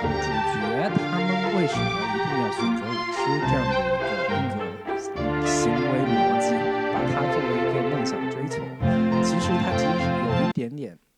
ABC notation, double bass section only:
X:1
M:6/8
L:1/8
Q:3/8=69
K:Bb
V:1 name="Double bass section" clef=bass
D,,2 z4 | [K:F] B,,,2 z4 | C,,2 z4 | D,,2 z B,,,2 z |
C,,2 z4 | F,,, F,,, F,,, F,,, F,,, F,,, |]